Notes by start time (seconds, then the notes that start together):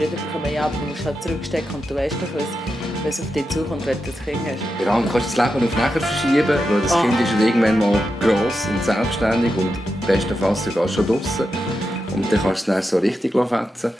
Already playing: G2 G3 C4 F4 A4
0.04 muted clean electric guitar stroke, snare, closed hi-hat, claves
0.16 F3 G3 A#3 D4 A4, closed hi-hat
0.32 F3 A#3 D4 A4
0.44 C2, muted clean electric guitar stroke, kick, snare, closed hi-hat, high conga, claves
0.59 G3 C4 F4 A#4, snare
0.72 D2 F3 A#3 D4 A4, kick, snare, closed hi-hat, high conga
0.88 muted clean electric guitar stroke, snare, claves
0.99 G1 G3, muted clean electric guitar stroke, closed hi-hat, low conga
1.15 A#3 A4
1.27 G1 F3 G3 C4 F4 A#4, kick, closed hi-hat, claves
1.42 G1, muted clean electric guitar stroke
1.56 muted clean electric guitar stroke, snare, closed hi-hat
1.70 D3, muted clean electric guitar stroke, closed hi-hat, high conga
1.83 kick, closed hi-hat, claves
1.98 muted clean electric guitar stroke, kick
2.11 G2 F3 G3 A#3 C4 D4 F4 A4 A#4, open hi-hat, high conga, low conga
2.26 muted clean electric guitar stroke, closed hi-hat, claves
2.38 F3 G3 A#3 D4 A4, snare, closed hi-hat
2.53 F3 A#3 D4 A4
2.67 C2, muted clean electric guitar stroke, kick, snare, closed hi-hat, high conga, claves
2.80 F3 G3 C4 F4 A#4, snare, closed hi-hat
2.94 D2 F3 A#3 D4 A4, snare, closed hi-hat, high conga
3.09 muted clean electric guitar stroke, claves
3.22 G1 G3, muted clean electric guitar stroke, closed hi-hat, high conga, low conga
3.36 A#3 D4 A4, closed hi-hat
3.50 G1 F3 G3 C4 F4 A#4, kick, closed hi-hat, claves
3.65 G1, muted clean electric guitar stroke
3.78 muted clean electric guitar stroke, snare, closed hi-hat
3.92 D3, muted clean electric guitar stroke, closed hi-hat, high conga
4.05 kick, snare, closed hi-hat, claves
4.20 muted clean electric guitar stroke, kick, snare
4.33 G2 F3 G3 A#3 C4 D4 F4 A4 A#4, open hi-hat, high conga, low conga
4.48 muted clean electric guitar stroke, closed hi-hat, claves
4.61 F3 G3 A#3 D4 A4, snare, high conga
4.75 F3 A#3 D4 A4, snare
4.89 C2, muted clean electric guitar stroke, snare, claves
5.03 D3 G3 C4 F4 A#4, snare, high conga
5.17 D2 A#3 D4 A4 A5, kick, snare, low conga
5.32 muted clean electric guitar stroke, snare, claves
5.45 G1 G3 D5, muted clean electric guitar stroke, snare, low conga
5.59 A#3 D4 A4, snare, low conga
5.72 G1 D3 F3 G3 A#3 C4 D4 F4 A4 A#4, muted clean electric guitar stroke, kick, crash, low conga, claves
5.76 D4
5.87 muted clean electric guitar stroke, kick
6.00 G1 F3 F4, muted clean electric guitar stroke, snare, closed hi-hat, high conga
6.15 D3 A#3 D4 A4
6.28 muted clean electric guitar stroke, closed hi-hat, claves
6.42 G2, snare, high conga
6.55 D3 F3 G3 C4 D4 F4 A#4, muted clean electric guitar stroke, kick, open hi-hat
6.60 D4
6.70 muted clean electric guitar stroke, claves
6.83 G1 F3 G3 A#3 D4 A4, kick, closed hi-hat
6.98 muted clean electric guitar stroke
7.10 G2 C3 F3 A#3 C4 D4 A4, snare, closed hi-hat, high conga, claves
7.24 F3 G3 C4 F4 A#4, snare, closed hi-hat, low conga
7.38 F3 A#3 D4 A4, closed hi-hat, high conga
7.53 muted clean electric guitar stroke, claves
7.65 G1 A#2 G3 A#3, muted clean electric guitar stroke, closed hi-hat
7.81 A#3 D4 A4, snare, closed hi-hat
7.92 G1 D3 F3 G3 A#3 C4 D4 F4 A4 A#4, kick, closed hi-hat, low conga, claves
7.96 D4
8.08 muted clean electric guitar stroke, kick
8.20 F1 D3 D4, muted clean electric guitar stroke, closed hi-hat, high conga
8.35 D3 A#3 D4 A4, closed hi-hat
8.48 muted clean electric guitar stroke, closed hi-hat, claves
8.63 G1, high conga
8.75 F3 G3 C4 F4 C5, muted clean electric guitar stroke, kick, snare, open hi-hat
8.91 muted fingered electric bass stroke, muted clean electric guitar stroke, closed hi-hat, claves
9.03 G1 F3 G3 A#3 D4 A4, kick, closed hi-hat
9.19 muted clean electric guitar stroke, kick, high conga
9.31 F3 A#3 D4 A4, snare, closed hi-hat, high conga, claves
9.45 G1 F3 G3 C4 F4 A#4, snare, low conga
9.59 F3 A#3 D4 A4, closed hi-hat, high conga
9.74 muted clean electric guitar stroke, kick, claves
9.86 G1 G3, muted clean electric guitar stroke, closed hi-hat, high conga
10.01 A#3 D4 A4, snare, closed hi-hat
10.14 G1 F3 G3 A#3 C4 D4 F4 A4 A#4, kick, closed hi-hat, low conga, claves
10.29 muted clean electric guitar stroke, kick
10.41 G1, muted clean electric guitar stroke, snare, closed hi-hat, high conga
10.57 D3 A#3 D4 A4, snare
10.70 muted clean electric guitar stroke, closed hi-hat, claves
10.84 G2, snare, high conga
10.97 F3 G3 C4 F4 A#4, muted clean electric guitar stroke, kick, open hi-hat
11.13 muted clean electric guitar stroke, claves
11.24 G1 F3 G3 A#3 D4 A4, kick, closed hi-hat
11.40 muted clean electric guitar stroke, muted fingered electric bass stroke, high conga
11.52 G2 F3 A#3 D4 A4, snare, closed hi-hat, high conga, claves
11.67 F3 G3 C4 F4 A#4, snare, closed hi-hat, low conga
11.80 F3 A#3 D4 A4, closed hi-hat, high conga
11.95 muted clean electric guitar stroke, high conga, claves
12.08 G1 G3, muted clean electric guitar stroke, closed hi-hat, high conga
12.23 A#3 D4 A4, snare, closed hi-hat
12.35 G1 F3 G3 A#3 C4 D4 F4 A4 A#4, kick, closed hi-hat, low conga, claves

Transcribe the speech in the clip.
wieder bekommen, ja, aber du musst halt zurückstecken und du weißt doch, was wenn es auf dich zukommt, wenn du das Kind hast. Genau, du kannst das Leben auf nachher verschieben, weil das oh. Kind ist irgendwann mal gross und selbstständig und bestenfalls sogar schon draußen. Und dann kannst du es dann so richtig fetzen.